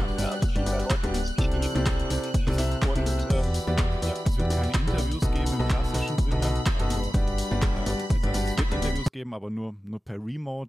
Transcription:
Already playing: G1 G3 D4 F#4 G4 B4 D5 F#6
0.08 tambourine
0.18 G1 G3 D4 F#4 G4 B4 D5, open hi-hat, tambourine, shaker
0.31 closed hi-hat, tambourine
0.42 kick, closed hi-hat, tambourine, high conga, shaker
0.56 G1 G3 D4 F#4 G4 B4 D5, closed hi-hat, tambourine
0.66 G3 D4 F#4 G4 B4 D5, open hi-hat, tambourine, shaker
0.80 snare, closed hi-hat, tambourine
0.90 kick, snare, clap, closed hi-hat, tambourine, shaker
1.03 D1 G3 D4 F#4 G4 B4 D5, cross-stick, closed hi-hat, tambourine
1.14 open hi-hat, tambourine, high conga
1.27 closed hi-hat, tambourine
1.38 C2 C3 E4 G4 A4 C5 D5, kick, closed hi-hat, tambourine, shaker
1.51 closed hi-hat, tambourine
1.62 open hi-hat, tambourine, shaker
1.75 C2 C3 E4 G4 A4 C5 D5, clap, closed hi-hat, tambourine, high conga
1.86 kick, cross-stick, snare, clap, closed hi-hat, tambourine, shaker
1.99 closed hi-hat, tambourine
2.10 C2 C3 E4 G4 A4 C5 D5, snare, open hi-hat, tambourine, shaker
2.24 closed hi-hat, tambourine
2.34 kick, closed hi-hat, tambourine, high conga, shaker
2.47 C2 C3 E4 G4 A4 C5 D5, clap, closed hi-hat, tambourine
2.58 C3 E4 G4 A4 C5 E5, snare, open hi-hat, tambourine, shaker
2.71 closed hi-hat, tambourine
2.82 kick, clap, open hi-hat, tambourine, shaker
2.95 C2 C3 E4 G4 A4 C5 E5, closed hi-hat, tambourine
3.06 cross-stick, open hi-hat, tambourine, high conga, shaker
3.19 closed hi-hat, tambourine
3.30 E2 E3 E4 F#4 G4 B4 D5 B5, kick, closed hi-hat, crash, tambourine, shaker
3.43 closed hi-hat, tambourine
3.54 open hi-hat, tambourine, shaker
3.67 E2 E3 E4 F#4 G4 B4 D5, tambourine, high conga
3.78 kick, cross-stick, snare, clap, closed hi-hat, tambourine, shaker
3.91 tambourine
3.92 tambourine
4.02 E2 E3 E4 F#4 G4 B4 D5, open hi-hat, tambourine, shaker
4.16 closed hi-hat, tambourine
4.26 kick, closed hi-hat, tambourine, high conga, shaker
4.39 E2 E3 E4 F#4 G4 B4 D5, closed hi-hat, tambourine
4.50 E3 E4 F#4 G4 B4 D5, open hi-hat, tambourine, shaker
4.63 snare, closed hi-hat, tambourine
4.74 kick, snare, clap, closed hi-hat, tambourine, shaker
4.87 B1 E4 F#4 G4 B4 D5, cross-stick, closed hi-hat, tambourine
4.98 open hi-hat, tambourine, high conga, shaker
5.11 closed hi-hat, tambourine
5.22 B1 B2 D#4 F#4 A4 B4 D#5, kick, closed hi-hat, tambourine, shaker
5.36 closed hi-hat, tambourine
5.46 open hi-hat, tambourine, shaker
5.59 B1 B2 D#4 F#4 A4 B4 D#5, tambourine, high conga
5.70 kick, snare, clap, closed hi-hat, tambourine, shaker
5.84 tambourine
5.94 B1 B2 D#4 F#4 A4 B4 D#5, snare, open hi-hat, tambourine, shaker
6.08 closed hi-hat, tambourine
6.18 kick, closed hi-hat, tambourine, high conga, shaker
6.31 B1 B2 D#4 F#4 A4 B4 D#5, clap, closed hi-hat, tambourine
6.42 B2 D#4 F#4 A4 B4 D#5, snare, open hi-hat, tambourine, shaker
6.56 closed hi-hat, tambourine
6.66 kick, snare, clap, closed hi-hat, tambourine, shaker
6.79 F#1 B2 D#4 F#4 A4 B4 D#5, closed hi-hat, tambourine
6.90 open hi-hat, tambourine, high conga, shaker
7.04 closed hi-hat, tambourine
7.14 G1 G3 D4 F#4 G4 B4 D5, kick, closed hi-hat, tambourine, shaker
7.27 closed hi-hat, tambourine
7.38 open hi-hat, tambourine, shaker
7.51 G1 G3 D4 F#4 G4 B4 D5, tambourine, high conga
7.62 kick, cross-stick, snare, clap, closed hi-hat, tambourine, shaker
7.75 tambourine
7.86 G1 G3 D4 F#4 G4 B4 D5, open hi-hat, tambourine, shaker
7.99 closed hi-hat, tambourine
8.10 kick, closed hi-hat, tambourine, high conga, shaker
8.23 G1 G3 D4 F#4 G4 B4 D5, closed hi-hat, tambourine
8.34 G3 D4 F#4 G4 B4 D5, open hi-hat, tambourine, shaker
8.47 closed hi-hat, tambourine
8.58 kick, clap, closed hi-hat, tambourine, shaker
8.71 D1 G3 D4 F#4 G4 B4 D5, cross-stick, closed hi-hat, tambourine, shaker
8.82 open hi-hat, tambourine, high conga
8.96 closed hi-hat, tambourine, shaker

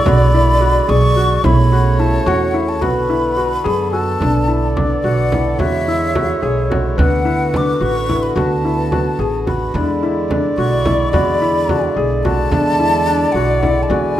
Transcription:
Already playing: D3 G#3 F#4 D5 E6
0.05 B1 F#4 B5, frame drum
0.34 E4
0.61 F#4
0.88 B1 G#4 C#6, frame drum
1.16 F#4, frame drum
1.44 B1 C#3 A3 E4 C#5 B5, frame drum
1.72 F#4
1.99 E4 A5
2.26 E2 F#4 F#5 C#6, frame drum
2.54 E4, frame drum
2.69 A5
2.81 B1 D3 B3 F#4 A4 B4 B5, frame drum
3.10 E4, frame drum
3.37 F#4, frame drum
3.64 F#2 G#4, frame drum
3.91 F#4 A5 E6, frame drum
4.20 B1 D3 B3 D4 A4 D5, frame drum
4.48 E4
4.76 D4 D6, frame drum
5.03 B1 F#4 F#5, frame drum
5.32 E4, frame drum
5.59 E2 G#3 E4 F#4 C#5 E5, frame drum
5.88 E4 E6
6.15 F#4, frame drum
6.42 B1 G#4, frame drum
6.70 F#4, frame drum
6.97 D2 D3 B3 D4 F#4 B4 F#5 F#6, frame drum
7.25 E4
7.54 D4 D6, frame drum
7.80 A1 F#4 C#6, frame drum
8.09 E4, frame drum
8.23 B5
8.36 D2 F#4 A5, frame drum
8.65 E4 A5
8.92 F#4, frame drum
9.19 A1 G#4
9.46 F#4 B5, frame drum
9.74 E2 D3 G#3 D4 E4 D5, frame drum
10.03 E4
10.30 D4, frame drum
10.57 B1 F#4 C#6, frame drum
10.85 E4, frame drum
11.13 E2 F#4 B5, frame drum
11.41 E4
11.69 F#4, frame drum
11.96 B1 G#4, frame drum
12.24 F#4 A5, frame drum
12.51 E2 D4 D5, frame drum
12.80 E4
13.06 D4
13.32 B1 F#4 F#5
13.63 E4, frame drum
13.83 A5
13.89 E2 F#4 G#5, frame drum

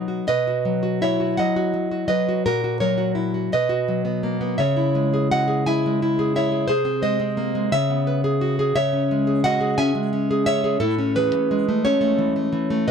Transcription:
Already playing: B2 F#3 B3 D#4
0.08 F#4
0.27 B2 B4 D#5
0.47 F#4
0.65 F#3
0.83 F#4
1.02 E4 C#5 E5
1.20 F#4
1.37 F#3 D#5 F#5
1.56 F#4
1.74 F#3
1.91 F#4
2.08 F#3 B4 D#5
2.29 F#4
2.46 A#2 F#4 A#4
2.64 F#4
2.80 F#3 A#4 C#5
2.98 F#4
3.15 E4
3.34 F#4
3.52 B2 B4 D#5
3.69 F#4
3.88 F#3
4.05 B3
4.23 A#3
4.41 B3
4.58 C#3 C#5 E5
4.77 E4
4.95 G#3
5.13 G#4
5.31 F#4 D#5 F#5
5.48 G#4
5.66 E4 E5 G#5
5.86 G#3
6.02 E4
6.19 G#4
6.36 E4 C#5 E5
6.52 G#4
6.68 C3 G#4 C5
6.85 C4
7.02 G#3 C5 D#5
7.20 C4
7.37 A#3
7.55 G#3
7.72 C#3 C#5 E5
7.90 B3
8.07 B4
8.24 G#4
8.41 F#4
8.59 G#4
8.75 C#3 C#5 E5
8.93 C#4
9.11 G#3
9.27 G#4
9.44 F#4 D#5 F#5
9.60 G#4
9.78 C#4 E5 G#5
9.95 G#3
10.13 C#4
10.31 G#4
10.46 C#4 C#5 E5
10.64 G#4
10.80 A2 E4 A4
10.98 C#4
11.15 E3 G#4 B4
11.34 A3
11.51 G#3
11.69 A3
11.85 C#4 A4 C#5
12.01 A3
12.18 E3
12.36 A3
12.52 E3
12.70 A3

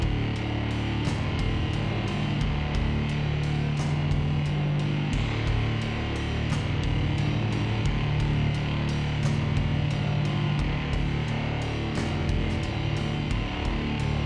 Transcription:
Already playing: D1 D2 A2 D3
0.02 kick, ride
0.36 D1, ride
0.71 ride
1.05 F1, snare, ride
1.39 kick, ride
1.73 G1, ride
2.06 D2 A2 D3, ride
2.40 D1 D2 A2 D3, kick, ride
2.75 kick, ride
3.09 D1, ride
3.43 ride
3.77 F1, snare, ride
4.11 kick, ride
4.45 G1, ride
4.79 D2 A2 D3, ride
5.12 D1 D2 A2 D3, kick, crash
5.47 kick, ride
5.81 D1, ride
6.16 ride
6.49 F1, snare, ride
6.83 kick, ride
7.17 G1, ride
7.51 D2 A2 D3, ride
7.85 D1 D2 A2 D3, kick, ride
8.20 kick, ride
8.54 D1, ride
8.89 ride
9.22 F1, snare, ride
9.57 kick, ride
9.90 G1, ride
10.24 D2 A2 D3, ride
10.59 D1 D2 A2 D3, kick, ride
10.93 kick, ride
11.27 D1, ride
11.62 ride
11.95 F1, snare, ride
12.29 kick, ride
12.49 snare
12.63 G1, ride
12.95 D2 A2 D3, ride
13.29 D1 D2 A2 D3, kick, ride
13.65 kick, ride
13.99 D1, ride

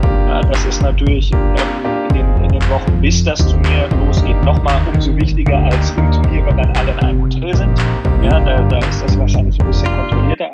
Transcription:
0.03 A#3 D4 F4 G4, kick
0.43 kick
0.55 clap
0.81 kick
1.07 kick
1.32 A#3 D4 F4 G4, kick
1.58 clap
1.84 A#3 D4 F4 G4
2.10 C4 D#4 F4 G#4, kick
2.36 F1
2.50 kick
2.61 clap
2.88 F2, kick
3.39 D#2 C4 D#4 F4 G4, kick
3.65 clap
3.91 F1 C4 D#4 F4 G4, kick
4.17 A#3 D4 D#4 G4, kick
4.43 D#2
4.57 kick
4.69 clap
4.94 D#3, kick
5.21 kick
5.46 D2 A#3 D4 D#4 G4 F5, kick
5.72 G5, clap
5.98 D#2 A#3 D4 D#4 A#4
6.23 A#3 C4 D#4 G4, kick
6.50 C2
6.63 kick
6.75 clap
7.01 C3, kick
7.53 A#1 A#3 C4 D#4 G4, kick
7.79 clap
8.05 C2 A#3 C4 D#4 G4, kick
8.31 A#3 D4 F4 G4, kick
8.57 G1
8.70 kick
8.82 clap
9.08 G2, kick
9.34 kick
9.60 F1 A#3 D4 F4 G4, kick
9.86 F4 D5
10.12 G1 A#3 D4 F4 G4

